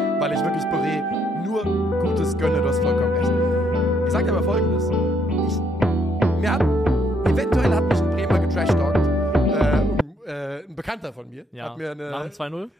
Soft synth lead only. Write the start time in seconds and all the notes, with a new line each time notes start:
Already playing: E5
0.35 G5
0.61 G5
1.66 G4
1.92 B4
2.06 A4
2.18 G4
2.44 B4
6.61 A4
7.14 G4
7.39 A4
7.66 B4
7.92 D5
8.63 E5
8.70 D5